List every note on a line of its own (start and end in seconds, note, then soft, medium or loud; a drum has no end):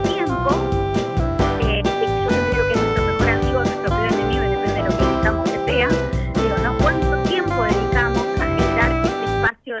0.00 0.23 C3 medium
0.00 1.36 E3 medium
0.00 4.96 G3 medium
0.00 1.36 C4 medium
0.00 0.33 C4 medium
0.00 1.36 E4 medium
0.00 0.33 E4 medium
0.00 0.31 G4 loud
0.04 0.33 G4 medium
0.04 snare loud
0.04 closed hi-hat loud
0.26 0.35 A1 medium
0.26 0.54 F4 medium
0.26 closed hi-hat medium
0.38 0.46 B1 medium
0.49 0.66 C2 loud
0.49 0.67 E2 medium
0.49 0.78 C4 medium
0.49 0.78 E4 medium
0.49 0.78 G4 medium
0.49 1.21 G4 medium
0.49 snare loud
0.49 closed hi-hat medium
0.72 0.96 G1 medium
0.72 kick medium
0.72 closed hi-hat medium
0.94 1.23 C4 medium
0.94 1.23 E4 medium
0.94 1.23 G4 medium
0.94 snare loud
0.94 closed hi-hat medium
1.17 1.25 B1 loud
1.17 1.35 G2 medium
1.17 1.59 E4 medium
1.17 kick medium
1.17 closed hi-hat medium
1.28 1.36 F1 loud
1.39 1.55 G1 loud
1.39 1.57 G2 loud
1.39 2.02 G2 medium
1.39 4.97 D3 medium
1.39 1.68 B3 loud
1.39 1.71 B3 loud
1.39 4.97 B3 medium
1.39 1.68 D4 loud
1.39 1.72 D4 loud
1.39 4.97 D4 medium
1.39 1.68 G4 loud
1.39 1.72 G4 loud
1.39 kick loud
1.39 snare loud
1.39 closed hi-hat medium
1.62 1.86 B1 loud
1.62 kick medium
1.62 closed hi-hat medium
1.84 2.13 B3 medium
1.84 2.13 D4 medium
1.84 2.31 G4 loud
1.84 2.14 G4 medium
1.84 snare loud
1.84 closed hi-hat loud
2.07 2.15 A1 medium
2.07 closed hi-hat medium
2.19 2.27 G1 medium
2.29 2.46 F1 loud
2.29 2.47 D2 medium
2.29 2.58 B3 medium
2.29 2.58 D4 medium
2.29 2.58 G4 medium
2.29 2.52 B4 loud
2.29 snare loud
2.29 closed hi-hat loud
2.52 2.68 G1 medium
2.52 2.76 B4 loud
2.52 kick medium
2.52 closed hi-hat medium
2.74 2.91 A1 medium
2.74 2.93 E2 medium
2.74 3.03 B3 medium
2.74 3.04 D4 medium
2.74 3.04 G4 medium
2.74 3.23 A4 loud
2.74 snare loud
2.74 closed hi-hat medium
2.86 snare soft
2.96 3.13 F1 medium
2.96 3.16 A2 medium
2.96 kick medium
2.96 closed hi-hat medium
3.19 3.35 G1 loud
3.19 3.83 G2 medium
3.19 3.38 G2 loud
3.19 3.48 B3 loud
3.19 3.48 D4 loud
3.19 3.49 G4 loud
3.19 3.88 G4 medium
3.19 kick loud
3.19 snare loud
3.19 closed hi-hat medium
3.42 3.67 F1 loud
3.42 kick loud
3.42 closed hi-hat medium
3.65 3.94 B3 medium
3.65 3.94 D4 medium
3.65 3.94 G4 medium
3.65 snare loud
3.65 closed hi-hat medium
3.87 3.96 G1 medium
3.87 4.13 F4 loud
3.87 kick medium
3.87 closed hi-hat medium
3.99 4.07 A1 medium
4.09 4.28 G2 medium
4.09 4.38 B3 medium
4.09 4.39 D4 medium
4.09 4.80 G4 loud
4.09 4.39 A4 medium
4.09 snare loud
4.09 closed hi-hat medium
4.22 4.29 B1 medium
4.33 4.41 G1 medium
4.33 kick medium
4.33 closed hi-hat medium
4.44 4.52 B1 medium
4.56 4.84 B3 medium
4.56 4.84 D4 medium
4.56 4.84 G4 medium
4.66 4.74 G1 loud
4.66 snare medium
4.77 4.85 A1 medium
4.77 4.95 E2 medium
4.77 5.50 E4 medium
4.88 4.96 B1 medium
4.88 snare loud
4.99 5.16 C2 loud
4.99 5.63 C3 medium
4.99 5.18 C3 loud
4.99 8.56 E3 medium
4.99 8.56 G3 medium
4.99 5.28 C4 loud
4.99 5.31 C4 medium
4.99 8.56 C4 medium
4.99 5.28 E4 loud
4.99 5.31 E4 loud
4.99 6.78 E4 medium
4.99 5.28 G4 loud
4.99 5.32 G4 loud
4.99 kick loud
4.99 snare loud
4.99 splash medium
5.23 5.39 E2 medium
5.23 kick loud
5.23 closed hi-hat medium
5.44 5.73 C4 medium
5.44 5.73 E4 medium
5.44 5.73 G4 medium
5.44 snare loud
5.44 closed hi-hat loud
5.48 5.72 G4 medium
5.56 muted fingered electric bass stroke soft
5.67 5.83 D2 medium
5.67 6.09 B4 loud
5.67 closed hi-hat medium
5.89 6.06 C2 loud
5.89 6.07 E2 medium
5.89 6.18 C4 medium
5.89 6.18 E4 medium
5.89 6.19 G4 medium
5.89 snare loud
5.89 closed hi-hat medium
6.13 6.29 B1 medium
6.13 kick medium
6.13 closed hi-hat medium
6.34 6.51 C2 loud
6.34 6.53 G2 medium
6.34 6.63 C4 medium
6.34 6.63 E4 medium
6.34 6.64 G4 medium
6.34 snare loud
6.34 closed hi-hat medium
6.38 6.82 A4 medium
6.48 snare soft
6.56 6.74 B1 medium
6.56 6.75 A2 medium
6.56 kick medium
6.56 closed hi-hat medium
6.79 6.96 C2 loud
6.79 6.97 C3 loud
6.79 7.23 C4 loud
6.79 7.09 E4 loud
6.79 7.48 G4 medium
6.79 7.09 G4 loud
6.79 kick loud
6.79 snare loud
6.79 closed hi-hat medium
7.02 7.26 B1 medium
7.02 kick loud
7.02 closed hi-hat medium
7.24 7.53 C4 medium
7.24 7.54 E4 medium
7.24 7.54 G4 medium
7.24 snare loud
7.24 closed hi-hat medium
7.45 7.54 G1 medium
7.45 closed hi-hat medium
7.50 7.74 F4 loud
7.58 7.66 A1 loud
7.68 7.85 B1 medium
7.68 7.87 E2 medium
7.68 7.99 C4 medium
7.68 7.99 E4 medium
7.68 7.99 G4 medium
7.68 8.42 G4 loud
7.68 snare loud
7.68 closed hi-hat loud
7.92 8.16 C2 medium
7.92 kick medium
7.92 closed hi-hat medium
8.14 8.43 C4 medium
8.14 8.43 E4 medium
8.14 8.44 G4 medium
8.14 snare loud
8.14 closed hi-hat medium
8.37 8.45 G1 medium
8.37 8.55 G2 medium
8.37 9.10 E4 loud
8.37 kick medium
8.37 closed hi-hat medium
8.47 8.56 F1 loud
8.58 8.76 G1 loud
8.58 8.76 G2 loud
8.58 9.23 G2 medium
8.58 9.47 D3 medium
8.58 9.47 G3 medium
8.58 8.88 B3 loud
8.58 8.91 B3 loud
8.58 8.91 D4 medium
8.58 8.88 D4 loud
8.58 8.91 G4 loud
8.58 8.88 G4 loud
8.58 kick loud
8.58 snare loud
8.58 closed hi-hat medium
8.82 9.06 B1 loud
8.82 kick medium
8.82 closed hi-hat medium
9.04 9.33 B3 medium
9.04 9.33 D4 medium
9.04 9.33 G4 medium
9.04 snare loud
9.04 closed hi-hat medium
9.08 9.47 G4 loud
9.26 9.35 A1 medium
9.26 closed hi-hat medium
9.37 9.46 G1 medium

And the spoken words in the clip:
tiempo, eh, yo siempre digo que es nuestro mejor amigo, nuestro peor enemigo, y depende de lo que elijamos que sea. Digo, ¿no? ¿Cuánto tiempo dedicamos a generar este espacio